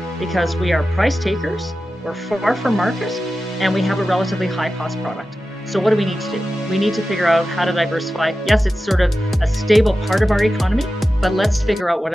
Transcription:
<<
  \new Staff \with { instrumentName = "Supersaw synth" } { \time 4/4 \key gis \minor \tempo 4 = 142 <e, e gis' b'>1 | <b, fis dis' b'>1~ | <b, fis dis' b'>1 | <cis gis e' cis''>1~ |
<cis gis e' cis''>1 | <gis, gis dis' b'>1~ | <gis, gis dis' b'>1 | }
  \new DrumStaff \with { instrumentName = "Drums" } \drummode { \time 4/4 r4 r4 r4 r4 | r4 r4 r4 r4 | r4 r4 r4 r4 | r4 r4 r4 r4 |
r4 r4 r4 r4 | <hh bd>16 hh16 hh8 <hh bd>8 hh8 <hh bd>8 hh8 <hh bd>16 hh8 hh32 hh32 | <hh bd>16 hh16 hh8 <hh bd>8 hh8 <hh bd>8 hh8 <hh bd>16 hh8 hh16 | }
>>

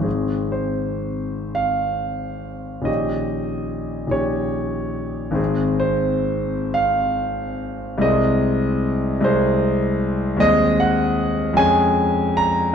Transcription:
<<
  \new Staff \with { instrumentName = "Grand piano" } { \time 6/8 \key aes \major \tempo 4. = 48 r8 c''4 f''4. | ees''4. des''4. | r8 c''4 f''4. | ees''4. c''4. |
\key des \major ees''8 ges''4 aes''4 bes''8 | }
  \new Staff \with { instrumentName = "Grand piano" } { \time 6/8 \key aes \major <aes,, ees c' aes'>2. | <bes,, ees des' g'>4. <bes,, ees des' g'>4. | <aes,, ees c' aes'>2. | <c, aes c' aes'>4. <c, aes c' aes'>4. |
\key des \major <ees, aes c' aes'>4. <f, aes des' aes'>4. | }
>>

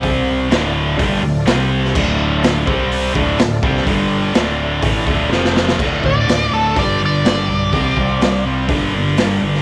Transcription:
<<
  \new Staff \with { instrumentName = "Lead electric guitar" } { \time 4/4 \key d \minor \tempo 4 = 125 r1 | r1 | r1 | r8 d''4 a'8 d''8 d''4.~ |
d''4. r2 r8 | }
  \new Staff \with { instrumentName = "Tonewheel organ" } { \time 4/4 \key d \minor <c' g' c''>4 <a d' f' d''>2 <c' g' c''>4 | <a d' f' d''>4. <c' g' c''>4 <a d' f' d''>4. | <d' g' d''>4 <a d' f' d''>2 <c' f' c''>4 | <a d' f' d''>2 <b d' g' d''>2 |
<c' f' g' f''>2 <bes d' g' d''>2 | }
  \new Staff \with { instrumentName = "Distorted electric guitar" } { \clef bass \time 4/4 \key d \minor <c g c'>4 <d, a, d>4 <g, d g>8 <d, a,>8 <c g c'>4 | <d, a, d>4. <c g c'>4 <d, a, d>8 <d, a,>8 <c g c'>8 | <g, d g>4 <d, a, d>4 <a, e a>8 <d, a, d>8 <f, c f>4 | <d, a, d>2 <g, d g>2 |
<c g c'>2 <g, d g>2 | }
  \new Staff \with { instrumentName = "Overdriven electric guitar" } { \clef bass \time 4/4 \key d \minor <c g c'>4 <d, a, d>4 <g, d g>8 <d, a,>8 <c g c'>4 | <d, a, d>4. <c g c'>4 <d, a, d>8 <d, a,>8 <c g c'>8 | <g, d g>4 <d, a, d>4 <a, e a>8 <d, a, d>8 <f, c f>4 | <d, a, d>8 <d, a,>8 <d, a,>8 <d, a, d>8 <g, d g>8 <g, d>8 <g, d g>8 <g, d>8 |
<c g c'>8 <c g>8 <c g>8 <c g c'>8 <g, d g>8 <g, d>8 <g, d g>8 <g, d>8 | }
  \new Staff \with { instrumentName = "Picked electric bass" } { \clef bass \time 4/4 \key d \minor c,4 d,,4 g,,8 d,,8 c,4 | d,,4. c,4 d,,8 d,,8 c,8 | g,,4 d,,4 a,,8 d,,8 f,,4 | d,,8 d,,8 d,,8 d,,8 g,,4 g,,8 b,,8 |
c,8 c,8 c,4 g,,4 g,,8 g,,8 | }
  \new DrumStaff \with { instrumentName = "Drums" } \drummode { \time 4/4 <hho bd>4 <hho sn>4 <hho bd>4 <hho sn>8. sn16 | <cymc bd>4 <hho sn>8 bd8 hho8 bd8 <hho sn>8 bd16 sn16 | <hho bd>4 <hho sn>4 <hho bd>8 bd8 sn16 sn16 sn16 sn16 | <cymc bd>8 bd8 <hho sn>4 <hho bd>4 <hho sn>4 |
<hho bd>8 bd8 <hho sn>4 <hho bd>4 <hho sn>8. sn16 | }
>>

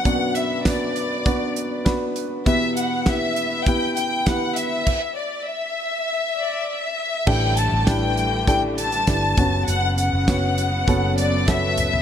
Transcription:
<<
  \new Staff \with { instrumentName = "Violin section" } { \time 4/4 \key e \dorian \tempo 4 = 100 fis''8 e''8 d''2 r4 | e''8 fis''8 e''4 g''8 g''8 fis''8 e''8~ | e''8 d''8 e''4. d''8 e''4 | g''8 a''8 g''4 g''8 a''4. |
fis''8 fis''2 d''8 e''4 | }
  \new Staff \with { instrumentName = "Upright piano" } { \time 4/4 \key e \dorian <b d' fis' b'>8 r8 <b d' fis' b'>8 r8 <b d' fis' b'>8 r8 <b d' fis' b'>8 r8 | <b e' g' b'>8 r8 <b e' g' b'>8 r8 <b e' g' b'>8 r8 <b e' g' b'>8 r8 | r1 | <d' e' g' a'>8 r8 <d' e' g' b'>8 r8 <d' e' g' a'>8 r8 <d' e' g' a'>8 <b cis' fis' b'>8~ |
<b cis' fis' b'>8 r8 <b cis' fis' b'>8 r8 <b cis' fis' a'>8 r8 <b cis' fis' a'>8 r8 | }
  \new Staff \with { instrumentName = "Upright piano" } { \clef bass \time 4/4 \key e \dorian <b,, fis,>1 | <e, b,>1 | r1 | <a, e>4. r2 cis8~ |
cis4 r2. | }
  \new Staff \with { instrumentName = "String section" } { \clef bass \time 4/4 \key e \dorian r1 | r1 | r1 | <d g a>2.~ <d g a>8 <cis fis b>8~ |
<cis fis b>1 | }
  \new Staff \with { instrumentName = "Fingered electric bass" } { \clef bass \time 4/4 \key e \dorian r1 | r1 | r1 | a,,8. a,,2~ a,,16 g,,8 fis,,8 |
fis,,8. fis,,4~ fis,,16 fis,,2 | }
  \new DrumStaff \with { instrumentName = "Drums" } \drummode { \time 4/4 <hh bd>8 hh8 <hh bd sn>8 hh8 <hh bd>8 hh8 <hh bd sn>8 hh8 | <hh bd>8 hh8 <hh bd sn>8 hh8 <hh bd>8 hh8 <hh bd sn>8 hh8 | <cymc bd>4 r4 r4 r4 | <cymc bd>8 hh8 <hh bd sn>8 hh8 <hh bd>8 hh16 hh16 <hh bd sn>8 <hh bd tomfh>8 |
hh8 hh8 <hh bd sn>8 hh8 <hh bd>8 hh8 <hh bd sn>8 <hh tomfh>16 tomfh16 | }
>>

